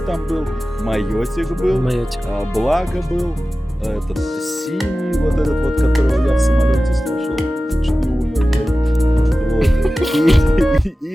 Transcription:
Already playing: D#1 D#3 F#3 G#3 A#3 C#4 G#4
0.00 A#4
0.14 shaker
0.28 shaker
0.46 low conga, shaker
0.60 shaker
0.78 shaker
0.91 F#3 C#4 A#4, high bongo, shaker
1.10 high conga, shaker
1.25 shaker
1.43 high bongo, high conga, shaker
1.55 F#3 C#4 F4 A#4, high bongo, shaker
1.75 shaker
1.90 shaker
2.08 high conga, shaker
2.22 shaker
2.40 shaker
2.53 F#3 C#4 A#4, shaker
2.72 high bongo, shaker
2.87 low conga, shaker
3.04 high conga, shaker
3.19 low conga, shaker
3.35 F#3 C#4 A#4, high conga, shaker
3.52 shaker
3.69 high conga, shaker
3.82 F#3 C#4 A#4, high conga, shaker
4.01 shaker
4.14 F#3 D#4 F4 A#4 C#5, kick, crash, high bongo, shaker
4.34 shaker
4.49 shaker
4.66 D#4, shaker
4.80 A#3 C5, finger snap, kick, shaker
4.99 shaker
5.11 D#1 F#3 C#4 F4, shaker
5.30 low conga, shaker
5.45 D#4 A#4, kick, shaker
5.63 shaker
5.77 A#1 D#4, low conga, shaker
5.95 finger snap, shaker
6.08 F#3 F4 C#5, kick, high bongo, shaker
6.17 D#5
6.25 D#4 C#5, shaker
6.41 A#3, shaker
6.59 high bongo, shaker
6.72 F#3 C#4 F4 C5, kick, high bongo, shaker
6.76 C#4
6.92 shaker
7.05 D#4 A#4, shaker
7.24 shaker
7.38 D#4, finger snap, kick, shaker
7.56 shaker
7.69 D#1 F#3 F4 C#5, shaker
7.88 D#4, high bongo, low conga, shaker
8.03 A#3, kick, shaker
8.21 shaker
8.35 A#1 C#4 G#4, shaker
8.53 finger snap, high conga, shaker
8.67 A#1 D#4 A#4, kick, shaker
8.86 shaker
8.99 D#4, shaker
9.17 high conga, low conga, shaker
9.30 D#1 F#3 C#4 A#4 C5, kick, high bongo, shaker
9.49 D#4, shaker
9.64 A#3, shaker
9.82 shaker
9.96 C#4 A#4, finger snap, kick, shaker
10.15 shaker
10.27 D#1 F#3 C#4 D#4 A#4, shaker
10.46 low conga, shaker
10.60 D#4 C#5, kick, shaker

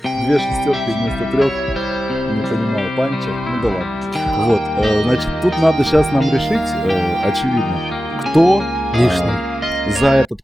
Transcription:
0.04 C2 C3 G3 E4 G4 G5
0.39 G3
0.73 G4 E5
1.07 G3
1.41 E4 C#5
1.76 G3 C5
2.10 C3
2.44 G3
2.78 G4
3.12 G3
3.46 E4
3.81 G3
4.15 D#2 D#3 F4 A#4 G5
4.50 A#3
4.83 G4 D#5
5.18 A#3
5.52 D#4 G5
5.87 A#3
6.21 D#3 F5
6.55 A#3
6.89 G4 G5
7.23 A#3
7.57 D#4
7.92 A#3
8.26 C#2 C#3 G#3 A#4 G#5
8.60 A#3
8.94 G#4 F5
9.29 A#3
9.62 F4 D#5
9.95 A#3 C#5

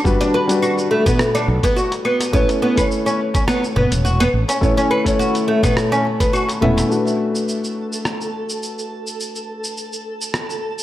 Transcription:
Already playing: G3 D4 F#4 B4
0.04 G1 G3 D4 F#4 B4, kick, cabasa
0.21 D4, closed hi-hat, darbuka ka, cabasa
0.34 B4, darbuka ka
0.47 G3 D4 F#4 B4, closed hi-hat, cabasa
0.62 F#4, cabasa, claves
0.77 darbuka tek, cabasa
0.91 A3
1.06 B3, kick, closed hi-hat, darbuka tek, darbuka dum, cabasa
1.19 cross-stick, cabasa
1.35 D4, cabasa, claves
1.48 B1, darbuka ka
1.63 B3, kick, closed hi-hat, cabasa
1.76 F#4, cabasa
1.92 closed hi-hat, darbuka ka, darbuka tek, cabasa
2.05 B3, claves
2.20 closed hi-hat, darbuka ka, darbuka tek, cabasa
2.33 A1 A3 B3 C#4 E4 C#5, kick, cabasa
2.49 closed hi-hat, darbuka ka, cabasa
2.62 B3, darbuka ka
2.75 A3 C#4 E4 B4, kick, closed hi-hat, cabasa, claves
2.80 C#5
2.91 cabasa
3.06 C#4, darbuka tek, cabasa
3.34 C#4, kick, closed hi-hat, darbuka tek, cabasa
3.48 B3, cross-stick, cabasa, claves
3.64 cabasa
3.76 F#1 B3, darbuka ka, darbuka dum
3.92 E1, closed hi-hat, cabasa
4.05 F#4, cabasa
4.20 B3, closed hi-hat, darbuka tek, cabasa, claves
4.34 A1
4.48 C#4, closed hi-hat, darbuka ka, darbuka tek, cabasa
4.61 A1 A3 C#4 E4 C#5, kick, cabasa
4.77 C#4, closed hi-hat, darbuka ka, cabasa
4.91 B4, darbuka ka, claves
5.04 A3 C#4 E4 C#5, kick, closed hi-hat, cabasa
5.19 F#4, cabasa
5.35 closed hi-hat, darbuka tek, cabasa
5.48 A3
5.63 B3, kick, closed hi-hat, darbuka tek, darbuka dum, cabasa, claves
5.77 cross-stick, cabasa
5.92 C#4, darbuka tek, cabasa
6.05 darbuka ka
6.20 B3, kick, closed hi-hat, cabasa
6.33 F#4, cabasa, claves
6.49 closed hi-hat, darbuka ka, darbuka tek, cabasa
6.61 E1 A3 B3 C#4 E4 E5, darbuka dum
6.77 closed hi-hat, darbuka ka, darbuka tek, cabasa
6.89 A3 D4 F#4 A4 B4, cabasa
7.07 cabasa
7.36 cabasa
7.49 cabasa
7.64 cabasa
7.93 cabasa
8.05 cross-stick, cabasa
8.21 cabasa
8.50 cabasa
8.63 cabasa
8.79 cabasa
9.07 cabasa
9.20 cabasa
9.36 cabasa
9.64 cabasa
9.78 cabasa
9.93 cabasa
10.22 cabasa
10.34 cross-stick, cabasa
10.50 cabasa
10.79 cabasa

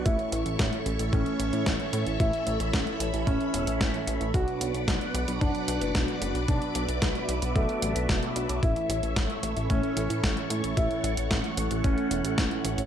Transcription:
Already playing: C#6
0.05 A1 A2 E3 A3 C#4 E4 A4 C#5 E5, kick, closed hi-hat
0.19 closed hi-hat
0.32 A1, closed hi-hat
0.46 A1, closed hi-hat
0.59 A1, kick, snare, closed hi-hat
0.73 closed hi-hat
0.86 A1, closed hi-hat
0.99 A1 A2 E3 A3 C#4 E4, closed hi-hat
1.12 A2 C#4, kick, closed hi-hat
1.26 closed hi-hat
1.40 A1, closed hi-hat
1.53 A2, closed hi-hat
1.66 A1, kick, snare, closed hi-hat
1.80 closed hi-hat
1.93 A2, closed hi-hat
2.06 A1, closed hi-hat
2.20 A1 A2 E3 A3 C#4 E4 B5, kick, closed hi-hat
2.33 closed hi-hat
2.47 A1, closed hi-hat
2.60 A1, closed hi-hat
2.73 A1, kick, snare, closed hi-hat
2.87 closed hi-hat
3.00 A1, closed hi-hat
3.13 A1 A2 E3 A3 C#4 E4, closed hi-hat
3.27 A1 C#4, kick, closed hi-hat
3.41 closed hi-hat
3.54 E1, closed hi-hat
3.67 A1, closed hi-hat
3.81 A1, kick, snare, closed hi-hat
3.94 closed hi-hat
4.07 A1, closed hi-hat
4.21 A1, closed hi-hat
4.34 B1 B2 F#3 B3 D4 F#4 B4 D5 F#5 D6, kick, closed hi-hat
4.48 closed hi-hat
4.61 B1, closed hi-hat
4.74 B1, closed hi-hat
4.88 B1, kick, snare, closed hi-hat
5.01 closed hi-hat
5.14 B1, closed hi-hat
5.28 B1 B2 F#3 B3 D4 F#4, closed hi-hat
5.41 F#1 D4, kick, closed hi-hat
5.55 closed hi-hat
5.68 B1, closed hi-hat
5.81 F#1, closed hi-hat
5.95 B1, kick, snare, closed hi-hat
6.08 closed hi-hat
6.21 F#1, closed hi-hat
6.35 B1, closed hi-hat
6.48 B1 B2 F#3 B3 D4 F#4 E5, kick, closed hi-hat
6.62 closed hi-hat
6.75 B1, closed hi-hat
6.88 B1, closed hi-hat
7.02 B1, kick, snare, closed hi-hat
7.15 closed hi-hat
7.29 B1, closed hi-hat
7.42 B1 B2 F#3 B3 D4 F#4, closed hi-hat
7.56 B1 A3, kick, closed hi-hat
7.69 closed hi-hat
7.82 A1, closed hi-hat
7.96 B1, closed hi-hat
8.09 F#1, kick, snare, closed hi-hat
8.23 closed hi-hat
8.36 B1 F#3 B3 D4 F#4, closed hi-hat
8.49 B1, closed hi-hat
8.63 A1 A2 E3 A3 C#4 E4 A4 C#5 C#6, kick, closed hi-hat
8.76 closed hi-hat
8.89 A1, closed hi-hat
9.03 A1, closed hi-hat
9.16 A1, kick, snare, closed hi-hat
9.30 closed hi-hat
9.43 A1, closed hi-hat
9.56 A1 A2 E3 A3 C#4 E4, closed hi-hat
9.70 A2 C#4, kick, closed hi-hat
9.83 closed hi-hat
9.97 A1, closed hi-hat
10.10 A2, closed hi-hat
10.23 A1, kick, snare, closed hi-hat
10.37 closed hi-hat
10.50 A2, closed hi-hat
10.64 A1, closed hi-hat
10.77 A1 A2 E3 A3 C#4 E4 F#5, kick, closed hi-hat
10.91 closed hi-hat
11.04 A1, closed hi-hat
11.17 A1, closed hi-hat
11.31 A1, kick, snare, closed hi-hat
11.44 closed hi-hat
11.57 A1, closed hi-hat
11.71 A1 A2 E3 A3 C#4 E4, closed hi-hat
11.84 A1 C#4, kick, closed hi-hat
11.98 closed hi-hat
12.11 E1, closed hi-hat
12.24 A1, closed hi-hat
12.38 A1, kick, snare, closed hi-hat
12.51 closed hi-hat
12.65 A1, closed hi-hat
12.78 A1, closed hi-hat

